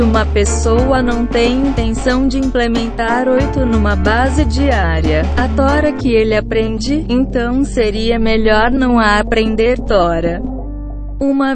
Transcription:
0.00 0.77 D2 loud
0.00 0.42 A#3 medium
0.00 0.43 D4 medium
0.00 0.45 F4 medium
0.00 0.46 A4 medium
0.00 snare soft
0.14 snare loud
0.14 closed hi-hat medium
0.46 0.75 A#3 medium
0.46 0.76 D4 medium
0.46 0.77 F4 medium
0.46 closed hi-hat medium
0.50 0.78 A4 medium
0.63 closed hi-hat soft
0.76 2.39 G1 medium
0.76 3.02 A3 medium
0.76 3.04 D4 medium
0.76 kick loud
0.76 closed hi-hat medium
0.82 3.05 F4 medium
0.82 3.07 A4 medium
1.11 closed hi-hat medium
1.31 snare soft
1.44 snare loud
1.44 closed hi-hat medium
1.63 snare soft
1.77 kick medium
1.77 closed hi-hat medium
1.96 snare soft
2.10 closed hi-hat medium
2.42 3.05 F1 loud
2.42 closed hi-hat medium
2.75 snare loud
2.75 closed hi-hat medium
3.07 3.35 A3 medium
3.07 3.37 D4 medium
3.07 3.38 F4 medium
3.07 closed hi-hat medium
3.11 3.39 A4 medium
3.37 5.63 A3 medium
3.37 5.65 D4 medium
3.37 kick loud
3.37 closed hi-hat medium
3.43 5.66 F4 medium
3.43 5.68 A4 medium
3.57 kick medium
3.73 5.03 D2 loud
3.73 closed hi-hat medium
3.90 closed hi-hat soft
4.05 snare loud
4.05 closed hi-hat medium
4.24 snare soft
4.38 kick medium
4.38 closed hi-hat medium
4.57 snare soft
4.71 closed hi-hat medium
5.04 5.83 D2 medium
5.04 snare medium
5.04 closed hi-hat medium
5.22 snare soft
5.37 5.72 A3 medium
5.37 snare loud
5.37 closed hi-hat medium
5.68 5.97 A3 medium
5.68 6.04 C4 medium
5.68 5.98 D4 medium
5.68 5.99 F4 medium
5.68 closed hi-hat medium
5.73 6.00 A4 medium
5.86 closed hi-hat soft
5.98 11.20 G1 medium
5.98 11.18 A#2 medium
5.98 closed hi-hat medium
6.03 6.69 A#3 medium
6.03 11.21 F4 medium
6.08 11.23 A4 medium
6.33 closed hi-hat medium
6.53 snare soft
6.66 7.00 A3 medium
6.66 closed hi-hat medium
6.86 snare soft
6.99 7.54 G3 medium
6.99 closed hi-hat medium
7.18 snare soft
7.31 closed hi-hat medium
7.60 7.67 A3 medium
7.60 closed hi-hat medium
7.65 8.33 G3 medium
7.96 closed hi-hat medium
8.29 9.95 A#3 loud
8.29 closed hi-hat soft
8.62 closed hi-hat medium
8.95 closed hi-hat medium
9.12 closed hi-hat soft
9.27 closed hi-hat medium
9.46 snare soft
9.59 closed hi-hat medium
9.79 snare soft
9.93 10.28 D4 medium
9.93 closed hi-hat medium
10.24 10.58 C4 medium
10.24 snare medium
10.24 closed hi-hat medium
10.44 snare soft
10.58 11.05 D4 medium
10.58 closed hi-hat medium
10.90 closed hi-hat medium
11.08 closed hi-hat soft
11.20 11.23 F3 medium

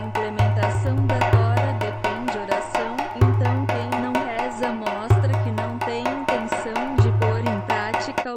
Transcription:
0.04 darbuka tek soft
0.15 darbuka tek medium
0.28 darbuka tek soft
0.39 darbuka tek medium
0.39 darbuka dum medium
0.51 darbuka tek soft
0.63 darbuka tek medium
0.75 darbuka dum soft
0.86 darbuka dum soft
0.98 darbuka dum soft
1.10 darbuka tek medium
1.21 darbuka tek medium
1.33 darbuka dum medium
1.57 darbuka tek medium
1.69 darbuka tek soft
1.81 darbuka tek medium
1.93 darbuka tek soft
2.04 darbuka tek medium
2.16 darbuka tek soft
2.28 darbuka tek medium
2.51 darbuka tek medium
2.63 darbuka tek soft
2.75 darbuka tek medium
2.99 darbuka tek medium
3.11 darbuka tek soft
3.21 darbuka dum medium
3.34 darbuka tek soft
3.45 darbuka tek medium
3.57 darbuka tek soft
3.69 darbuka tek medium
3.81 darbuka tek soft
3.92 darbuka tek medium
4.04 darbuka tek soft
4.15 darbuka tek medium
4.39 darbuka tek medium
4.51 darbuka tek soft
4.63 darbuka tek medium
4.86 darbuka tek medium
4.98 darbuka tek soft
5.10 darbuka dum medium
5.22 darbuka tek soft
5.33 darbuka tek soft
5.45 darbuka tek soft
5.58 darbuka tek medium
5.70 darbuka tek soft
5.81 darbuka tek medium
6.06 darbuka tek medium
6.29 darbuka tek medium
6.41 darbuka tek soft
6.52 darbuka tek medium
6.76 darbuka tek medium
6.87 darbuka tek soft
6.98 darbuka dum medium
7.22 darbuka tek medium
7.35 darbuka tek soft
7.46 darbuka tek medium
7.58 darbuka tek soft
7.70 darbuka tek medium
7.82 darbuka tek soft
7.94 darbuka tek medium
8.18 darbuka tek medium

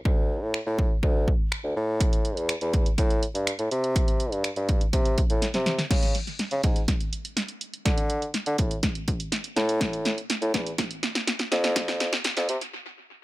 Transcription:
0.05 0.43 D2 loud
0.05 kick loud
0.42 0.59 A2 medium
0.54 finger snap loud
0.66 0.92 A2 medium
0.79 kick medium
1.03 1.29 D2 medium
1.03 kick medium
1.28 kick medium
1.52 finger snap loud
1.64 1.72 D2 medium
1.76 2.38 A2 medium
2.00 kick loud
2.00 closed hi-hat loud
2.13 closed hi-hat medium
2.25 closed hi-hat medium
2.37 2.54 E2 medium
2.37 closed hi-hat soft
2.49 finger snap loud
2.49 closed hi-hat medium
2.61 2.87 E2 medium
2.61 closed hi-hat medium
2.73 kick loud
2.73 closed hi-hat medium
2.86 closed hi-hat medium
2.98 3.24 A2 medium
2.98 kick medium
2.98 closed hi-hat medium
3.10 closed hi-hat soft
3.23 closed hi-hat medium
3.35 3.52 G2 medium
3.35 closed hi-hat medium
3.47 finger snap loud
3.47 closed hi-hat loud
3.59 3.67 A2 medium
3.59 closed hi-hat medium
3.71 4.34 C3 loud
3.71 closed hi-hat medium
3.84 closed hi-hat medium
3.96 kick loud
3.96 closed hi-hat medium
4.08 closed hi-hat soft
4.20 closed hi-hat medium
4.32 4.49 G2 medium
4.32 closed hi-hat soft
4.44 finger snap loud
4.44 closed hi-hat medium
4.56 4.82 G2 medium
4.56 closed hi-hat medium
4.69 kick medium
4.69 closed hi-hat medium
4.81 closed hi-hat soft
4.93 5.19 C3 medium
4.93 kick medium
4.93 closed hi-hat medium
5.05 closed hi-hat soft
5.18 kick medium
5.18 closed hi-hat medium
5.30 5.47 A2 medium
5.30 closed hi-hat medium
5.42 snare medium
5.42 closed hi-hat loud
5.54 5.80 C3 medium
5.54 snare medium
5.54 closed hi-hat medium
5.66 snare medium
5.66 closed hi-hat medium
5.78 snare medium
5.78 closed hi-hat medium
5.90 6.14 C#3 loud
5.90 kick loud
5.90 snare medium
5.90 closed hi-hat medium
5.90 crash medium
6.03 closed hi-hat soft
6.15 closed hi-hat medium
6.27 closed hi-hat soft
6.39 snare medium
6.39 closed hi-hat loud
6.51 6.60 C#3 medium
6.51 closed hi-hat medium
6.63 6.81 G#2 medium
6.63 kick loud
6.63 closed hi-hat medium
6.76 closed hi-hat medium
6.88 kick medium
6.88 snare medium
6.88 closed hi-hat medium
7.01 closed hi-hat soft
7.13 closed hi-hat medium
7.25 closed hi-hat medium
7.37 snare medium
7.37 closed hi-hat loud
7.48 closed hi-hat medium
7.61 closed hi-hat medium
7.74 closed hi-hat medium
7.86 8.28 D3 loud
7.86 kick loud
7.86 snare medium
7.86 closed hi-hat loud
7.98 closed hi-hat soft
8.10 closed hi-hat medium
8.22 closed hi-hat soft
8.34 snare medium
8.34 closed hi-hat medium
8.46 8.55 D3 medium
8.46 closed hi-hat medium
8.58 8.76 A2 medium
8.58 kick medium
8.58 closed hi-hat medium
8.71 closed hi-hat medium
8.83 kick medium
8.83 snare medium
8.83 closed hi-hat medium
8.95 closed hi-hat soft
9.08 kick medium
9.08 closed hi-hat medium
9.20 closed hi-hat medium
9.32 snare medium
9.32 closed hi-hat loud
9.44 closed hi-hat medium
9.56 10.16 A2 loud
9.56 snare medium
9.56 closed hi-hat medium
9.69 closed hi-hat medium
9.81 kick loud
9.81 snare medium
9.81 closed hi-hat medium
9.93 closed hi-hat soft
10.05 snare medium
10.05 closed hi-hat medium
10.18 closed hi-hat soft
10.30 snare medium
10.30 closed hi-hat loud
10.42 10.50 A2 loud
10.42 closed hi-hat medium
10.54 10.71 E2 medium
10.54 kick medium
10.54 snare medium
10.54 closed hi-hat medium
10.66 closed hi-hat medium
10.78 kick medium
10.78 snare loud
10.78 closed hi-hat medium
10.91 closed hi-hat medium
11.03 snare loud
11.03 closed hi-hat medium
11.15 snare loud
11.15 closed hi-hat medium
11.27 snare loud
11.27 closed hi-hat loud
11.39 snare loud
11.39 closed hi-hat medium
11.52 12.12 F2 loud
11.52 snare loud
11.52 closed hi-hat medium
11.64 snare loud
11.64 closed hi-hat medium
11.76 kick loud
11.76 snare loud
11.76 closed hi-hat loud
11.88 snare loud
11.88 closed hi-hat medium
12.00 snare loud
12.00 closed hi-hat medium
12.13 snare loud
12.13 closed hi-hat medium
12.24 snare loud
12.24 closed hi-hat loud
12.37 12.46 F2 loud
12.37 snare loud
12.37 closed hi-hat medium
12.49 12.58 C3 medium
12.49 closed hi-hat medium
12.61 closed hi-hat medium

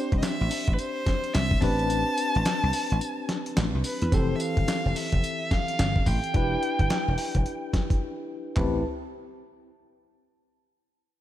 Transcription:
0.00 1.58 C4 medium
0.00 1.58 D4 medium
0.00 1.59 G4 medium
0.00 0.17 C5 medium
0.00 1.59 C5 medium
0.12 0.20 C2 medium
0.12 kick loud
0.12 closed hi-hat soft
0.18 0.24 D#5 medium
0.22 0.75 E5 loud
0.22 snare loud
0.22 clap medium
0.22 closed hi-hat medium
0.22 tambourine loud
0.41 0.49 A1 loud
0.51 open hi-hat medium
0.51 tambourine medium
0.67 0.76 A1 medium
0.67 kick medium
0.67 closed hi-hat medium
0.73 0.80 B4 medium
0.79 1.35 C5 loud
0.79 closed hi-hat medium
0.79 tambourine medium
1.06 kick loud
1.06 snare medium
1.06 closed hi-hat medium
1.24 closed hi-hat medium
1.34 1.55 C2 medium
1.34 1.63 E5 loud
1.34 snare loud
1.34 clap medium
1.34 closed hi-hat medium
1.34 tambourine medium
1.51 kick loud
1.61 2.03 A1 loud
1.61 3.80 C4 medium
1.61 3.80 D4 medium
1.61 3.81 G4 medium
1.61 3.81 B4 medium
1.61 3.56 A5 loud
1.61 kick loud
1.61 open hi-hat medium
1.61 tambourine medium
1.79 closed hi-hat medium
1.90 closed hi-hat medium
1.90 tambourine medium
2.17 closed hi-hat medium
2.17 tambourine medium
2.35 2.43 A1 medium
2.35 closed hi-hat soft
2.45 snare loud
2.45 clap loud
2.45 closed hi-hat medium
2.45 tambourine loud
2.63 2.71 C2 medium
2.73 open hi-hat medium
2.73 tambourine medium
2.90 2.99 A1 medium
2.90 closed hi-hat medium
3.01 closed hi-hat medium
3.01 tambourine medium
3.29 snare medium
3.29 closed hi-hat medium
3.46 closed hi-hat medium
3.57 3.70 A1 loud
3.57 snare loud
3.57 clap medium
3.57 closed hi-hat medium
3.57 tambourine medium
3.75 3.82 C2 medium
3.84 4.15 B4 medium
3.84 open hi-hat medium
3.84 tambourine medium
4.02 4.10 E2 medium
4.02 closed hi-hat medium
4.12 4.33 F1 loud
4.12 6.30 E3 medium
4.12 6.30 C4 medium
4.12 6.31 G4 medium
4.12 6.31 A4 medium
4.12 4.37 C5 medium
4.12 kick loud
4.12 closed hi-hat medium
4.12 tambourine medium
4.36 4.42 E5 medium
4.40 4.97 F5 medium
4.40 closed hi-hat medium
4.40 tambourine medium
4.57 4.65 G1 medium
4.57 kick loud
4.57 closed hi-hat soft
4.68 snare loud
4.68 clap medium
4.68 closed hi-hat medium
4.68 tambourine loud
4.86 4.93 F1 medium
4.96 5.52 E5 loud
4.96 open hi-hat medium
4.96 tambourine medium
5.12 5.21 F1 medium
5.12 kick medium
5.12 closed hi-hat medium
5.24 closed hi-hat medium
5.24 tambourine medium
5.51 6.08 F5 loud
5.51 kick loud
5.51 snare medium
5.51 closed hi-hat medium
5.68 closed hi-hat medium
5.79 6.00 G1 medium
5.79 snare loud
5.79 clap medium
5.79 closed hi-hat medium
5.79 tambourine medium
5.96 kick loud
6.06 6.19 A1 medium
6.06 8.01 G5 loud
6.06 kick medium
6.06 open hi-hat medium
6.06 tambourine medium
6.24 closed hi-hat medium
6.34 6.55 E1 loud
6.34 8.52 D4 medium
6.34 8.53 E4 medium
6.34 6.43 F#4 soft
6.34 8.53 B4 medium
6.34 kick loud
6.34 closed hi-hat medium
6.42 8.56 G4 medium
6.63 closed hi-hat medium
6.79 6.87 G1 medium
6.79 kick medium
6.79 closed hi-hat soft
6.90 snare loud
6.90 clap loud
6.90 closed hi-hat medium
7.08 7.15 E1 medium
7.18 open hi-hat medium
7.35 7.43 E1 medium
7.35 kick medium
7.35 closed hi-hat medium
7.46 closed hi-hat medium
7.74 kick medium
7.74 snare medium
7.74 closed hi-hat medium
7.90 kick loud
7.90 closed hi-hat medium
8.57 8.83 A1 loud
8.57 8.83 C4 medium
8.57 8.83 E4 medium
8.57 8.83 G4 medium
8.57 8.83 B4 medium
8.57 8.83 A5 medium
8.57 kick loud
8.57 clap medium
8.57 floor tom loud

